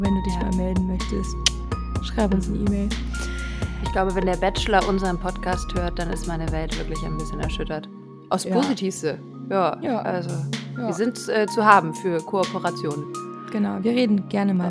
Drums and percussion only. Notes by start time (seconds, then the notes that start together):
0.05 kick, closed hi-hat
0.29 closed hi-hat
0.41 cross-stick
0.52 closed hi-hat
0.76 kick, closed hi-hat
1.00 snare, closed hi-hat
1.24 closed hi-hat
1.48 closed hi-hat
1.72 kick, cross-stick, closed hi-hat
1.95 kick, closed hi-hat
2.20 closed hi-hat
2.32 cross-stick
2.43 closed hi-hat
2.67 kick, open hi-hat
2.90 snare, closed hi-hat
3.15 closed hi-hat
3.39 closed hi-hat
3.62 kick, closed hi-hat
3.86 kick, closed hi-hat
4.10 closed hi-hat
4.22 cross-stick
4.33 closed hi-hat
4.57 kick, closed hi-hat
4.81 snare, closed hi-hat
5.05 closed hi-hat
5.29 closed hi-hat
5.53 kick, cross-stick, closed hi-hat
5.76 kick, closed hi-hat
6.00 closed hi-hat
6.13 cross-stick
6.24 closed hi-hat
6.48 kick, closed hi-hat
6.71 snare, closed hi-hat
6.96 closed hi-hat
7.20 closed hi-hat
7.43 kick, cross-stick, closed hi-hat
8.63 snare
10.29 open hi-hat
10.53 snare
11.48 closed hi-hat
11.72 closed hi-hat
11.95 closed hi-hat
12.19 closed hi-hat
12.43 snare, closed hi-hat
12.67 closed hi-hat
12.91 closed hi-hat
13.15 closed hi-hat